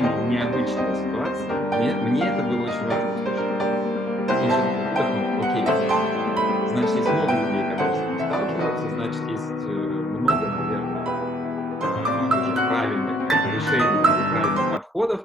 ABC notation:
X:1
M:6/8
L:1/16
Q:3/8=82
K:Gphr
V:1 name="Upright piano"
[Gce]3 d c2 [Gce]4 c2 | [DGB]2 [Bdg]4 f4 e2 | [GBd]3 c B2 [GBd]4 z2 | [K:Em] [EGc]2 [cea]4 [ceg]4 f2 |
[Ace]2 [gac']4 b4 A2 | [EGB]2 [Beg]4 [Acf]3 e d2 | [FB^d]8- [FBd]2 z2 | [ee']6 [Bb]6 |
[cc']2 [dd']2 [ee']2 [ff']6 | [aa']3 f' [^d^d']2 [ee']3 =d' [cc']2 |]
V:2 name="Upright piano" clef=bass
[E,,,E,,] G, C G, E G, C G, C G, C G, | G,,, G, B, G, D G, B, G, B, G, B, G, | B,,, G, B, G, D G, B, G, B, G, B, G, | [K:Em] C,, G, B, G, E G, B, G, B, G, B, G, |
A,,, G, A, G, E G, A, G, G G, A, G, | G,,, G, B, G, E G, A,,, E, C E, F E, | B,,, ^D, B, D, F D, B, D, ^D D, B, D, | [E,,,E,,] B,, E, B, G E G B, G E G B, |
A,,, A,, C, C F C F C F C F C | A,,, A,, ^D, B, F ^D G,,, G,, E, B, G E |]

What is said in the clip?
не, необычная ситуация. Мне, мне это было очень важно услышать. Потому что я такой выдохнул, окей, значит, есть много людей, которые с этим сталкиваются, значит, есть э, много, наверное, а, уже правильных как бы решений или правильных подходов